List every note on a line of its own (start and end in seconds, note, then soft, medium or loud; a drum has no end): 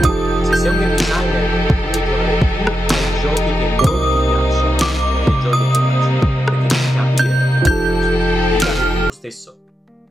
0.00 1.66 F1 loud
0.00 3.79 F3 medium
0.00 3.81 F3 medium
0.00 3.80 D#4 medium
0.00 7.62 D#4 medium
0.00 3.81 G4 medium
0.00 3.81 A4 loud
0.00 kick loud
0.00 closed hi-hat medium
0.05 3.81 G4 medium
0.05 3.83 A4 medium
0.05 0.53 D#6 medium
0.53 2.38 G6 loud
0.98 snare loud
0.98 closed hi-hat medium
1.70 2.38 F1 loud
1.70 kick loud
1.94 closed hi-hat medium
2.42 3.80 F1 loud
2.42 kick medium
2.67 cross-stick loud
2.89 snare loud
2.89 closed hi-hat medium
3.37 closed hi-hat medium
3.79 7.59 C3 medium
3.79 3.85 D6 medium
3.84 5.23 C2 loud
3.84 7.61 C3 medium
3.84 7.61 G3 medium
3.84 7.61 A#3 medium
3.84 7.61 C4 medium
3.84 7.62 D#4 medium
3.84 4.84 D#6 loud
3.84 kick loud
3.84 closed hi-hat medium
3.89 7.64 A#4 medium
4.79 5.54 D6 loud
4.79 snare loud
4.79 closed hi-hat medium
5.27 6.19 C3 loud
5.27 kick loud
5.53 6.67 D#6 medium
5.75 closed hi-hat medium
6.22 7.61 C3 loud
6.22 kick medium
6.48 cross-stick loud
6.70 snare loud
6.70 closed hi-hat medium
7.18 7.66 G6 loud
7.18 closed hi-hat medium
7.62 9.10 F1 loud
7.62 9.10 F3 medium
7.62 9.10 D#4 medium
7.62 9.10 G4 medium
7.62 9.10 A4 loud
7.62 kick loud
7.62 closed hi-hat medium
7.67 9.10 G4 medium
7.67 9.10 A4 medium
7.67 8.64 G6 loud
8.60 9.10 F6 loud
8.60 snare loud
8.60 closed hi-hat medium